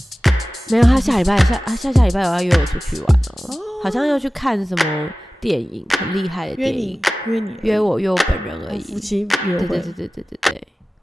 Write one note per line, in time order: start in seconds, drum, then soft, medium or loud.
0.12 closed hi-hat medium
0.12 shaker medium
0.26 kick loud
0.26 clap loud
0.26 closed hi-hat medium
0.26 shaker medium
0.40 closed hi-hat medium
0.40 shaker medium
0.54 open hi-hat medium
0.54 shaker medium
0.68 closed hi-hat medium
0.68 shaker medium
0.83 kick loud
0.83 closed hi-hat medium
0.83 shaker medium
0.97 closed hi-hat medium
0.97 shaker medium
1.11 open hi-hat medium
1.11 shaker medium
1.25 closed hi-hat soft
1.25 shaker medium
1.39 kick loud
1.39 clap loud
1.39 closed hi-hat medium
1.39 shaker medium
1.53 closed hi-hat medium
1.53 shaker medium
1.68 open hi-hat medium
1.68 shaker medium
1.81 closed hi-hat soft
1.81 shaker medium
1.96 kick loud
1.96 closed hi-hat medium
1.96 shaker medium
2.10 closed hi-hat medium
2.10 shaker medium
2.24 open hi-hat medium
2.24 shaker soft
2.39 closed hi-hat medium
2.39 shaker medium
2.52 kick loud
2.52 clap loud
2.52 closed hi-hat medium
2.52 shaker medium
2.66 closed hi-hat medium
2.66 shaker medium
2.81 open hi-hat medium
2.81 shaker medium
2.95 closed hi-hat medium
2.95 shaker medium
3.09 kick loud
3.09 closed hi-hat medium
3.09 shaker medium
3.24 closed hi-hat medium
3.24 shaker medium
3.38 open hi-hat medium
3.38 shaker medium
3.52 closed hi-hat soft
3.52 shaker medium
4.79 clap loud
5.92 clap loud
7.05 clap loud
8.18 clap loud
9.32 clap loud
10.45 clap loud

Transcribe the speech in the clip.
没有，他下礼拜下啊下下礼拜有要约我出去玩哦，哦。好像要去看什么电影，很厉害的电影，约你约你约我约我本人而已，夫妻约会，对对对对对对。